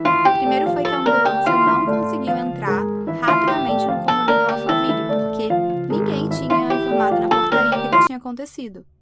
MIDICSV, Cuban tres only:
0, 0, Header, 1, 2, 480
1, 0, Start_track
1, 0, Key_signature, -1, "minor"
1, 0, Tempo, 403769
1, 59, Time_signature, 4, 2, 24, 8
1, 9594, End_track
2, 0, Start_track
2, 0, Title_t, "Cuban tres"
2, 0, Program_c, 0, 25
2, 61, Note_on_c, 0, 65, 82
2, 300, Note_on_c, 0, 67, 88
2, 306, Note_off_c, 0, 65, 0
2, 744, Note_off_c, 0, 67, 0
2, 1009, Note_on_c, 0, 69, 102
2, 1254, Note_off_c, 0, 69, 0
2, 1259, Note_on_c, 0, 70, 91
2, 1488, Note_off_c, 0, 70, 0
2, 1492, Note_on_c, 0, 67, 92
2, 1739, Note_on_c, 0, 65, 80
2, 1740, Note_off_c, 0, 67, 0
2, 2647, Note_off_c, 0, 65, 0
2, 3895, Note_on_c, 0, 65, 81
2, 4132, Note_on_c, 0, 67, 85
2, 4141, Note_off_c, 0, 65, 0
2, 4578, Note_off_c, 0, 67, 0
2, 4852, Note_on_c, 0, 69, 110
2, 5075, Note_off_c, 0, 69, 0
2, 5087, Note_on_c, 0, 70, 94
2, 5328, Note_off_c, 0, 70, 0
2, 5332, Note_on_c, 0, 67, 93
2, 5568, Note_off_c, 0, 67, 0
2, 5572, Note_on_c, 0, 69, 94
2, 6485, Note_off_c, 0, 69, 0
2, 7726, Note_on_c, 0, 65, 73
2, 7792, Note_off_c, 0, 65, 0
2, 7967, Note_on_c, 0, 67, 81
2, 8417, Note_off_c, 0, 67, 0
2, 8691, Note_on_c, 0, 69, 109
2, 8916, Note_off_c, 0, 69, 0
2, 8937, Note_on_c, 0, 70, 98
2, 9160, Note_off_c, 0, 70, 0
2, 9178, Note_on_c, 0, 67, 91
2, 9401, Note_off_c, 0, 67, 0
2, 9421, Note_on_c, 0, 65, 81
2, 9594, Note_off_c, 0, 65, 0
2, 9594, End_track
0, 0, End_of_file